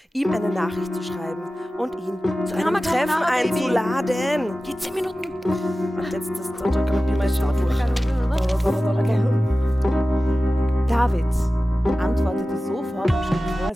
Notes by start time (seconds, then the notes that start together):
0.25 F#3 D#4
0.31 F4
2.24 F#3 D#4
2.31 F4
3.44 F#3 D#4
3.51 F4
5.45 F#3 D#4
5.52 F4
6.65 G3 C4
6.69 C2 D#4
7.89 A#1
8.65 A2 G3 C4
8.72 D#4
9.49 C2
9.84 G3 C4
9.91 D#4
11.09 A#1
11.85 G3 C4
11.89 A#1 D#4
12.12 D2
13.05 D#1 F#3 D#4, kick, ride
13.10 F#4 F5
13.32 snare
13.48 ride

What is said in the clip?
ihm eine Nachricht zu schreiben und ihn zu einem Treffen einzuladen. Die zehn Minuten. Und jetzt, das, da, da galoppieren wir jetzt durch. David antwortete sofort und schlug vor,